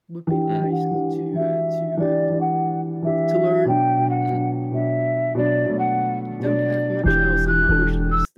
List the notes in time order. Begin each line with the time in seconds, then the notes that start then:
0.27 E3 D4 G5
0.31 G4
0.60 E3 D4
0.64 G4
0.72 F#5
0.91 E3 D4
0.95 G4
1.33 E3 D4 E5
1.37 F#4
1.97 E3 D4 D5
2.01 G4
2.29 E3 D4
2.33 G4
2.41 F#5
3.02 E3 D4 E5
3.06 G4
3.65 B2 F#3 G5
3.69 D4
3.97 B2 F#3
4.01 D4
4.10 F#5
4.29 B2 F#3
4.33 D4
4.71 B2 F#3 E5
4.75 D4
5.35 B2 F#3 D5
5.39 D4
5.66 B2 F#3
5.70 A3
5.79 F#5
6.40 B2 F#3 D5
6.44 D4
7.04 E1 E3 D4 G6
7.08 G4
7.48 F#6
7.67 E1 E3 D4
7.71 A4
8.11 E6